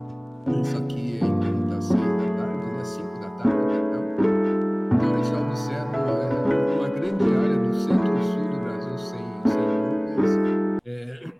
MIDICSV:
0, 0, Header, 1, 2, 480
1, 0, Start_track
1, 0, Key_signature, 3, "minor"
1, 0, Tempo, 750000
1, 1251, Time_signature, 4, 2, 24, 8
1, 6906, End_track
2, 0, Start_track
2, 0, Title_t, "Felt piano"
2, 0, Program_c, 0, 0
2, 0, Control_c, 0, 64, 127
2, 0, Note_on_c, 0, 47, 53
2, 0, Note_on_c, 0, 57, 50
2, 0, Note_on_c, 0, 59, 66
2, 0, Note_on_c, 0, 62, 58
2, 0, Note_on_c, 0, 71, 83
2, 293, Note_off_c, 0, 59, 0
2, 295, Note_on_c, 0, 49, 54
2, 298, Control_c, 0, 64, 0
2, 300, Note_off_c, 0, 57, 0
2, 300, Note_on_c, 0, 52, 49
2, 301, Note_off_c, 0, 62, 0
2, 303, Note_on_c, 0, 59, 56
2, 304, Note_off_c, 0, 47, 0
2, 395, Control_c, 0, 64, 127
2, 747, Note_off_c, 0, 71, 0
2, 749, Note_off_c, 0, 49, 0
2, 752, Note_off_c, 0, 52, 0
2, 753, Note_off_c, 0, 59, 0
2, 775, Note_on_c, 0, 43, 53
2, 779, Note_on_c, 0, 53, 48
2, 780, Control_c, 0, 64, 0
2, 784, Note_on_c, 0, 58, 56
2, 890, Control_c, 0, 64, 127
2, 1217, Note_on_c, 0, 54, 74
2, 1229, Note_off_c, 0, 43, 0
2, 1232, Note_off_c, 0, 53, 0
2, 1234, Note_off_c, 0, 58, 0
2, 1240, Note_on_c, 0, 57, 69
2, 1260, Control_c, 0, 64, 0
2, 1266, Note_on_c, 0, 64, 73
2, 1291, Note_on_c, 0, 68, 88
2, 1388, Control_c, 0, 64, 127
2, 2175, Note_off_c, 0, 54, 0
2, 2186, Note_off_c, 0, 57, 0
2, 2200, Note_off_c, 0, 64, 0
2, 2205, Note_on_c, 0, 57, 74
2, 2212, Note_off_c, 0, 68, 0
2, 2215, Note_on_c, 0, 61, 76
2, 2218, Control_c, 0, 64, 0
2, 2224, Note_on_c, 0, 63, 73
2, 2233, Note_on_c, 0, 68, 69
2, 2243, Note_on_c, 0, 71, 79
2, 2345, Control_c, 0, 64, 127
2, 2676, Note_on_c, 0, 55, 78
2, 2679, Note_off_c, 0, 63, 0
2, 2688, Note_off_c, 0, 57, 0
2, 2688, Note_on_c, 0, 63, 68
2, 2693, Note_off_c, 0, 61, 0
2, 2700, Note_on_c, 0, 65, 70
2, 2701, Control_c, 0, 64, 0
2, 2702, Note_off_c, 0, 68, 0
2, 2707, Note_off_c, 0, 71, 0
2, 2713, Note_on_c, 0, 69, 91
2, 2829, Control_c, 0, 64, 127
2, 3143, Note_on_c, 0, 47, 81
2, 3162, Note_on_c, 0, 57, 69
2, 3164, Note_off_c, 0, 55, 0
2, 3170, Note_off_c, 0, 63, 0
2, 3176, Note_off_c, 0, 65, 0
2, 3180, Control_c, 0, 64, 0
2, 3181, Note_on_c, 0, 62, 67
2, 3182, Note_off_c, 0, 69, 0
2, 3199, Note_on_c, 0, 64, 76
2, 3218, Note_on_c, 0, 71, 87
2, 3307, Control_c, 0, 64, 127
2, 3412, Note_off_c, 0, 62, 0
2, 3421, Note_off_c, 0, 64, 0
2, 3431, Note_off_c, 0, 71, 0
2, 3798, Note_on_c, 0, 76, 65
2, 3802, Note_on_c, 0, 68, 59
2, 3889, Note_on_c, 0, 73, 62
2, 3891, Note_off_c, 0, 76, 0
2, 3893, Note_off_c, 0, 68, 0
2, 3893, Note_on_c, 0, 64, 55
2, 4021, Note_off_c, 0, 73, 0
2, 4023, Note_off_c, 0, 64, 0
2, 4036, Note_on_c, 0, 71, 71
2, 4040, Note_on_c, 0, 62, 51
2, 4098, Note_off_c, 0, 47, 0
2, 4108, Note_off_c, 0, 57, 0
2, 4128, Note_on_c, 0, 56, 75
2, 4139, Control_c, 0, 64, 0
2, 4141, Note_on_c, 0, 61, 73
2, 4154, Note_on_c, 0, 64, 70
2, 4155, Note_off_c, 0, 71, 0
2, 4165, Note_on_c, 0, 71, 90
2, 4255, Control_c, 0, 64, 127
2, 4263, Note_off_c, 0, 62, 0
2, 4607, Note_on_c, 0, 55, 74
2, 4610, Note_off_c, 0, 56, 0
2, 4616, Note_off_c, 0, 61, 0
2, 4619, Note_on_c, 0, 58, 72
2, 4620, Control_c, 0, 64, 0
2, 4623, Note_off_c, 0, 64, 0
2, 4628, Note_off_c, 0, 71, 0
2, 4630, Note_on_c, 0, 65, 73
2, 4643, Note_on_c, 0, 69, 83
2, 4721, Control_c, 0, 64, 127
2, 5057, Note_on_c, 0, 54, 80
2, 5081, Note_on_c, 0, 57, 72
2, 5089, Note_off_c, 0, 55, 0
2, 5095, Note_off_c, 0, 58, 0
2, 5100, Control_c, 0, 64, 0
2, 5101, Note_off_c, 0, 65, 0
2, 5106, Note_on_c, 0, 64, 80
2, 5107, Note_off_c, 0, 69, 0
2, 5131, Note_on_c, 0, 68, 77
2, 5203, Control_c, 0, 64, 127
2, 6015, Note_off_c, 0, 54, 0
2, 6027, Note_off_c, 0, 57, 0
2, 6040, Note_off_c, 0, 64, 0
2, 6047, Note_on_c, 0, 57, 83
2, 6053, Note_off_c, 0, 68, 0
2, 6058, Note_on_c, 0, 61, 73
2, 6060, Control_c, 0, 64, 0
2, 6065, Note_on_c, 0, 63, 68
2, 6076, Note_on_c, 0, 68, 73
2, 6084, Note_on_c, 0, 71, 84
2, 6175, Control_c, 0, 64, 127
2, 6513, Note_on_c, 0, 55, 75
2, 6514, Note_off_c, 0, 63, 0
2, 6524, Note_on_c, 0, 63, 77
2, 6529, Note_off_c, 0, 57, 0
2, 6535, Note_off_c, 0, 61, 0
2, 6537, Note_on_c, 0, 65, 72
2, 6539, Control_c, 0, 64, 0
2, 6544, Note_off_c, 0, 68, 0
2, 6548, Note_off_c, 0, 71, 0
2, 6549, Note_on_c, 0, 69, 86
2, 6668, Control_c, 0, 64, 127
2, 6906, Note_off_c, 0, 55, 0
2, 6906, Note_off_c, 0, 63, 0
2, 6906, Note_off_c, 0, 65, 0
2, 6906, Note_off_c, 0, 69, 0
2, 6906, End_track
0, 0, End_of_file